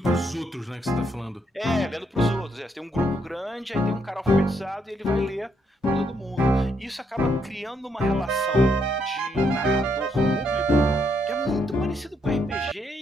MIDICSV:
0, 0, Header, 1, 5, 480
1, 0, Start_track
1, 0, Tempo, 528169
1, 49, Time_signature, 4, 2, 24, 8
1, 6288, Tempo, 537634
1, 9648, Tempo, 522193
1, 11517, End_track
2, 0, Start_track
2, 0, Title_t, "Bandoneon"
2, 0, Program_c, 0, 23
2, 7500, Note_on_c, 0, 72, 73
2, 7504, Note_on_c, 0, 75, 93
2, 7949, Note_off_c, 0, 72, 0
2, 7957, Note_off_c, 0, 75, 0
2, 7970, Note_on_c, 0, 75, 69
2, 7978, Note_on_c, 0, 79, 92
2, 8125, Note_off_c, 0, 75, 0
2, 8129, Note_off_c, 0, 79, 0
2, 8146, Note_on_c, 0, 79, 75
2, 8150, Note_on_c, 0, 83, 99
2, 8294, Note_off_c, 0, 79, 0
2, 8295, Note_off_c, 0, 83, 0
2, 8304, Note_on_c, 0, 80, 72
2, 8309, Note_on_c, 0, 84, 96
2, 8376, Note_off_c, 0, 80, 0
2, 8380, Note_off_c, 0, 84, 0
2, 8478, Note_on_c, 0, 77, 73
2, 8481, Note_on_c, 0, 80, 94
2, 8524, Note_on_c, 0, 79, 77
2, 8526, Note_off_c, 0, 77, 0
2, 8533, Note_off_c, 0, 80, 0
2, 8582, Note_off_c, 0, 79, 0
2, 8591, Note_on_c, 0, 77, 73
2, 8592, Note_on_c, 0, 80, 96
2, 8697, Note_off_c, 0, 77, 0
2, 8709, Note_off_c, 0, 80, 0
2, 8714, Note_on_c, 0, 79, 105
2, 8720, Note_on_c, 0, 75, 85
2, 8858, Note_off_c, 0, 75, 0
2, 8870, Note_off_c, 0, 79, 0
2, 8886, Note_on_c, 0, 77, 85
2, 8890, Note_on_c, 0, 74, 65
2, 9020, Note_off_c, 0, 77, 0
2, 9022, Note_off_c, 0, 74, 0
2, 9038, Note_on_c, 0, 75, 89
2, 9040, Note_on_c, 0, 72, 68
2, 9104, Note_off_c, 0, 75, 0
2, 9106, Note_off_c, 0, 72, 0
2, 9187, Note_on_c, 0, 79, 89
2, 9195, Note_on_c, 0, 75, 75
2, 9405, Note_off_c, 0, 75, 0
2, 9424, Note_off_c, 0, 79, 0
2, 9435, Note_on_c, 0, 77, 88
2, 9448, Note_on_c, 0, 74, 64
2, 10346, Note_off_c, 0, 77, 0
2, 10353, Note_off_c, 0, 74, 0
2, 11329, Note_on_c, 0, 80, 97
2, 11334, Note_on_c, 0, 77, 70
2, 11471, Note_off_c, 0, 77, 0
2, 11483, Note_on_c, 0, 74, 67
2, 11485, Note_on_c, 0, 77, 85
2, 11493, Note_off_c, 0, 80, 0
2, 11517, Note_off_c, 0, 74, 0
2, 11517, Note_off_c, 0, 77, 0
2, 11517, End_track
3, 0, Start_track
3, 0, Title_t, "Bandoneon"
3, 0, Program_c, 1, 23
3, 46, Note_on_c, 1, 65, 61
3, 49, Note_on_c, 1, 60, 62
3, 50, Note_on_c, 1, 68, 73
3, 253, Note_off_c, 1, 65, 0
3, 254, Note_off_c, 1, 60, 0
3, 255, Note_off_c, 1, 68, 0
3, 783, Note_on_c, 1, 60, 47
3, 785, Note_on_c, 1, 65, 40
3, 789, Note_on_c, 1, 68, 53
3, 984, Note_off_c, 1, 60, 0
3, 985, Note_off_c, 1, 65, 0
3, 987, Note_off_c, 1, 68, 0
3, 1500, Note_on_c, 1, 60, 49
3, 1500, Note_on_c, 1, 65, 47
3, 1505, Note_on_c, 1, 68, 55
3, 1701, Note_off_c, 1, 60, 0
3, 1701, Note_off_c, 1, 65, 0
3, 1703, Note_off_c, 1, 68, 0
3, 1977, Note_on_c, 1, 58, 76
3, 1979, Note_on_c, 1, 61, 68
3, 1981, Note_on_c, 1, 68, 81
3, 2180, Note_off_c, 1, 58, 0
3, 2181, Note_off_c, 1, 61, 0
3, 2181, Note_off_c, 1, 68, 0
3, 2699, Note_on_c, 1, 58, 53
3, 2700, Note_on_c, 1, 61, 47
3, 2701, Note_on_c, 1, 68, 56
3, 2897, Note_off_c, 1, 58, 0
3, 2897, Note_off_c, 1, 61, 0
3, 2898, Note_off_c, 1, 68, 0
3, 3405, Note_on_c, 1, 58, 57
3, 3405, Note_on_c, 1, 61, 52
3, 3408, Note_on_c, 1, 68, 65
3, 3607, Note_off_c, 1, 58, 0
3, 3607, Note_off_c, 1, 61, 0
3, 3608, Note_off_c, 1, 68, 0
3, 3874, Note_on_c, 1, 58, 77
3, 3877, Note_on_c, 1, 61, 73
3, 3880, Note_on_c, 1, 67, 82
3, 4080, Note_off_c, 1, 58, 0
3, 4081, Note_off_c, 1, 61, 0
3, 4083, Note_off_c, 1, 67, 0
3, 4598, Note_on_c, 1, 58, 53
3, 4599, Note_on_c, 1, 61, 48
3, 4604, Note_on_c, 1, 67, 59
3, 4803, Note_off_c, 1, 58, 0
3, 4803, Note_off_c, 1, 61, 0
3, 4806, Note_off_c, 1, 67, 0
3, 5322, Note_on_c, 1, 61, 53
3, 5324, Note_on_c, 1, 58, 59
3, 5325, Note_on_c, 1, 67, 70
3, 5527, Note_off_c, 1, 61, 0
3, 5528, Note_off_c, 1, 58, 0
3, 5529, Note_off_c, 1, 67, 0
3, 5797, Note_on_c, 1, 60, 82
3, 5800, Note_on_c, 1, 64, 82
3, 5804, Note_on_c, 1, 67, 99
3, 6004, Note_off_c, 1, 60, 0
3, 6006, Note_off_c, 1, 64, 0
3, 6007, Note_off_c, 1, 67, 0
3, 6518, Note_on_c, 1, 60, 60
3, 6519, Note_on_c, 1, 64, 52
3, 6520, Note_on_c, 1, 67, 63
3, 6723, Note_off_c, 1, 60, 0
3, 6724, Note_off_c, 1, 64, 0
3, 6724, Note_off_c, 1, 67, 0
3, 7251, Note_on_c, 1, 60, 58
3, 7251, Note_on_c, 1, 64, 55
3, 7254, Note_on_c, 1, 67, 67
3, 7461, Note_off_c, 1, 60, 0
3, 7461, Note_off_c, 1, 64, 0
3, 7463, Note_off_c, 1, 67, 0
3, 11517, End_track
4, 0, Start_track
4, 0, Title_t, "Nylon-string guitar"
4, 0, Program_c, 2, 24
4, 37, Note_on_c, 2, 48, 68
4, 43, Note_on_c, 2, 53, 72
4, 50, Note_on_c, 2, 56, 67
4, 51, Note_on_c, 2, 60, 73
4, 53, Note_on_c, 2, 65, 77
4, 125, Note_off_c, 2, 48, 0
4, 128, Note_off_c, 2, 53, 0
4, 132, Note_off_c, 2, 56, 0
4, 132, Note_off_c, 2, 60, 0
4, 133, Note_off_c, 2, 65, 0
4, 776, Note_on_c, 2, 48, 59
4, 779, Note_on_c, 2, 53, 60
4, 782, Note_on_c, 2, 60, 54
4, 783, Note_on_c, 2, 56, 53
4, 790, Note_on_c, 2, 65, 66
4, 931, Note_off_c, 2, 48, 0
4, 932, Note_off_c, 2, 53, 0
4, 934, Note_off_c, 2, 60, 0
4, 935, Note_off_c, 2, 56, 0
4, 938, Note_off_c, 2, 65, 0
4, 1487, Note_on_c, 2, 48, 56
4, 1492, Note_on_c, 2, 53, 61
4, 1496, Note_on_c, 2, 56, 59
4, 1503, Note_on_c, 2, 60, 58
4, 1504, Note_on_c, 2, 65, 65
4, 1645, Note_off_c, 2, 48, 0
4, 1648, Note_off_c, 2, 53, 0
4, 1650, Note_off_c, 2, 56, 0
4, 1654, Note_off_c, 2, 60, 0
4, 1654, Note_off_c, 2, 65, 0
4, 1961, Note_on_c, 2, 53, 74
4, 1966, Note_on_c, 2, 56, 78
4, 1975, Note_on_c, 2, 61, 87
4, 1979, Note_on_c, 2, 65, 81
4, 2051, Note_off_c, 2, 53, 0
4, 2054, Note_off_c, 2, 56, 0
4, 2058, Note_off_c, 2, 61, 0
4, 2060, Note_off_c, 2, 65, 0
4, 2680, Note_on_c, 2, 53, 63
4, 2686, Note_on_c, 2, 56, 59
4, 2698, Note_on_c, 2, 65, 72
4, 2699, Note_on_c, 2, 61, 62
4, 2839, Note_off_c, 2, 53, 0
4, 2842, Note_off_c, 2, 56, 0
4, 2848, Note_off_c, 2, 61, 0
4, 2848, Note_off_c, 2, 65, 0
4, 3401, Note_on_c, 2, 53, 62
4, 3404, Note_on_c, 2, 56, 68
4, 3407, Note_on_c, 2, 61, 66
4, 3411, Note_on_c, 2, 65, 64
4, 3556, Note_off_c, 2, 53, 0
4, 3557, Note_off_c, 2, 56, 0
4, 3559, Note_off_c, 2, 61, 0
4, 3561, Note_off_c, 2, 65, 0
4, 3879, Note_on_c, 2, 55, 87
4, 3882, Note_on_c, 2, 58, 86
4, 3889, Note_on_c, 2, 61, 98
4, 3890, Note_on_c, 2, 67, 98
4, 3962, Note_off_c, 2, 55, 0
4, 3963, Note_off_c, 2, 58, 0
4, 3967, Note_off_c, 2, 61, 0
4, 3967, Note_off_c, 2, 67, 0
4, 4582, Note_on_c, 2, 55, 67
4, 4583, Note_on_c, 2, 58, 62
4, 4591, Note_on_c, 2, 61, 75
4, 4595, Note_on_c, 2, 67, 73
4, 4745, Note_off_c, 2, 55, 0
4, 4746, Note_off_c, 2, 58, 0
4, 4750, Note_off_c, 2, 61, 0
4, 4752, Note_off_c, 2, 67, 0
4, 5303, Note_on_c, 2, 55, 71
4, 5303, Note_on_c, 2, 58, 72
4, 5305, Note_on_c, 2, 61, 67
4, 5311, Note_on_c, 2, 67, 75
4, 5468, Note_off_c, 2, 55, 0
4, 5468, Note_off_c, 2, 58, 0
4, 5469, Note_off_c, 2, 61, 0
4, 5472, Note_off_c, 2, 67, 0
4, 5791, Note_on_c, 2, 48, 87
4, 5793, Note_on_c, 2, 52, 92
4, 5796, Note_on_c, 2, 60, 83
4, 5801, Note_on_c, 2, 55, 93
4, 5805, Note_on_c, 2, 64, 106
4, 5880, Note_off_c, 2, 48, 0
4, 5881, Note_off_c, 2, 52, 0
4, 5882, Note_off_c, 2, 60, 0
4, 5885, Note_off_c, 2, 55, 0
4, 5887, Note_off_c, 2, 64, 0
4, 6515, Note_on_c, 2, 52, 75
4, 6518, Note_on_c, 2, 48, 74
4, 6519, Note_on_c, 2, 55, 72
4, 6522, Note_on_c, 2, 60, 77
4, 6531, Note_on_c, 2, 64, 78
4, 6672, Note_off_c, 2, 52, 0
4, 6673, Note_off_c, 2, 48, 0
4, 6674, Note_off_c, 2, 55, 0
4, 6675, Note_off_c, 2, 60, 0
4, 6680, Note_off_c, 2, 64, 0
4, 7251, Note_on_c, 2, 48, 68
4, 7251, Note_on_c, 2, 52, 74
4, 7259, Note_on_c, 2, 60, 72
4, 7260, Note_on_c, 2, 55, 78
4, 7261, Note_on_c, 2, 64, 75
4, 7411, Note_off_c, 2, 48, 0
4, 7411, Note_off_c, 2, 52, 0
4, 7415, Note_off_c, 2, 55, 0
4, 7415, Note_off_c, 2, 60, 0
4, 7416, Note_off_c, 2, 64, 0
4, 7732, Note_on_c, 2, 48, 77
4, 7739, Note_on_c, 2, 51, 78
4, 7744, Note_on_c, 2, 55, 80
4, 7746, Note_on_c, 2, 67, 88
4, 7748, Note_on_c, 2, 60, 89
4, 7819, Note_off_c, 2, 48, 0
4, 7822, Note_off_c, 2, 51, 0
4, 7825, Note_off_c, 2, 55, 0
4, 7826, Note_off_c, 2, 67, 0
4, 7827, Note_off_c, 2, 60, 0
4, 8460, Note_on_c, 2, 48, 64
4, 8463, Note_on_c, 2, 51, 65
4, 8466, Note_on_c, 2, 55, 70
4, 8471, Note_on_c, 2, 67, 71
4, 8473, Note_on_c, 2, 60, 69
4, 8613, Note_off_c, 2, 48, 0
4, 8614, Note_off_c, 2, 51, 0
4, 8616, Note_off_c, 2, 55, 0
4, 8618, Note_off_c, 2, 67, 0
4, 8619, Note_off_c, 2, 60, 0
4, 8709, Note_on_c, 2, 48, 64
4, 8716, Note_on_c, 2, 51, 58
4, 8721, Note_on_c, 2, 60, 63
4, 8726, Note_on_c, 2, 55, 63
4, 8729, Note_on_c, 2, 67, 61
4, 8856, Note_off_c, 2, 48, 0
4, 8859, Note_off_c, 2, 51, 0
4, 8862, Note_off_c, 2, 60, 0
4, 8864, Note_off_c, 2, 55, 0
4, 8865, Note_off_c, 2, 67, 0
4, 9173, Note_on_c, 2, 48, 71
4, 9175, Note_on_c, 2, 51, 67
4, 9175, Note_on_c, 2, 55, 65
4, 9183, Note_on_c, 2, 60, 65
4, 9184, Note_on_c, 2, 67, 75
4, 9324, Note_off_c, 2, 48, 0
4, 9325, Note_off_c, 2, 51, 0
4, 9325, Note_off_c, 2, 55, 0
4, 9328, Note_off_c, 2, 60, 0
4, 9329, Note_off_c, 2, 67, 0
4, 9649, Note_on_c, 2, 50, 81
4, 9655, Note_on_c, 2, 62, 95
4, 9658, Note_on_c, 2, 56, 103
4, 9663, Note_on_c, 2, 65, 101
4, 9730, Note_off_c, 2, 50, 0
4, 9733, Note_off_c, 2, 62, 0
4, 9734, Note_off_c, 2, 56, 0
4, 9737, Note_off_c, 2, 65, 0
4, 10362, Note_on_c, 2, 50, 68
4, 10366, Note_on_c, 2, 56, 72
4, 10370, Note_on_c, 2, 62, 74
4, 10372, Note_on_c, 2, 65, 85
4, 10519, Note_off_c, 2, 50, 0
4, 10521, Note_off_c, 2, 56, 0
4, 10523, Note_off_c, 2, 62, 0
4, 10523, Note_off_c, 2, 65, 0
4, 10597, Note_on_c, 2, 50, 65
4, 10599, Note_on_c, 2, 56, 70
4, 10610, Note_on_c, 2, 62, 73
4, 10617, Note_on_c, 2, 65, 76
4, 10756, Note_off_c, 2, 50, 0
4, 10757, Note_off_c, 2, 56, 0
4, 10763, Note_off_c, 2, 62, 0
4, 10766, Note_off_c, 2, 65, 0
4, 11090, Note_on_c, 2, 50, 71
4, 11098, Note_on_c, 2, 56, 71
4, 11098, Note_on_c, 2, 62, 72
4, 11107, Note_on_c, 2, 65, 73
4, 11241, Note_off_c, 2, 50, 0
4, 11245, Note_off_c, 2, 56, 0
4, 11245, Note_off_c, 2, 62, 0
4, 11250, Note_off_c, 2, 65, 0
4, 11517, End_track
5, 0, Start_track
5, 0, Title_t, "Double bass"
5, 0, Program_c, 3, 43
5, 48, Note_on_c, 3, 41, 83
5, 254, Note_off_c, 3, 41, 0
5, 782, Note_on_c, 3, 36, 53
5, 984, Note_off_c, 3, 36, 0
5, 1498, Note_on_c, 3, 41, 59
5, 1700, Note_off_c, 3, 41, 0
5, 1975, Note_on_c, 3, 34, 88
5, 2179, Note_off_c, 3, 34, 0
5, 2686, Note_on_c, 3, 29, 63
5, 2890, Note_off_c, 3, 29, 0
5, 3399, Note_on_c, 3, 34, 66
5, 3603, Note_off_c, 3, 34, 0
5, 3873, Note_on_c, 3, 31, 101
5, 4079, Note_off_c, 3, 31, 0
5, 4594, Note_on_c, 3, 37, 65
5, 4801, Note_off_c, 3, 37, 0
5, 5313, Note_on_c, 3, 31, 69
5, 5523, Note_off_c, 3, 31, 0
5, 5556, Note_on_c, 3, 34, 58
5, 5787, Note_off_c, 3, 34, 0
5, 5792, Note_on_c, 3, 36, 101
5, 6002, Note_off_c, 3, 36, 0
5, 6522, Note_on_c, 3, 31, 69
5, 6725, Note_off_c, 3, 31, 0
5, 7250, Note_on_c, 3, 36, 65
5, 7461, Note_off_c, 3, 36, 0
5, 7742, Note_on_c, 3, 36, 95
5, 7944, Note_off_c, 3, 36, 0
5, 8462, Note_on_c, 3, 31, 64
5, 8662, Note_off_c, 3, 31, 0
5, 8700, Note_on_c, 3, 36, 59
5, 8900, Note_off_c, 3, 36, 0
5, 9175, Note_on_c, 3, 31, 72
5, 9373, Note_off_c, 3, 31, 0
5, 9408, Note_on_c, 3, 36, 58
5, 9637, Note_off_c, 3, 36, 0
5, 9643, Note_on_c, 3, 38, 105
5, 9849, Note_off_c, 3, 38, 0
5, 10365, Note_on_c, 3, 32, 73
5, 10569, Note_off_c, 3, 32, 0
5, 10614, Note_on_c, 3, 38, 65
5, 10814, Note_off_c, 3, 38, 0
5, 11088, Note_on_c, 3, 32, 75
5, 11289, Note_off_c, 3, 32, 0
5, 11330, Note_on_c, 3, 39, 58
5, 11517, Note_off_c, 3, 39, 0
5, 11517, End_track
0, 0, End_of_file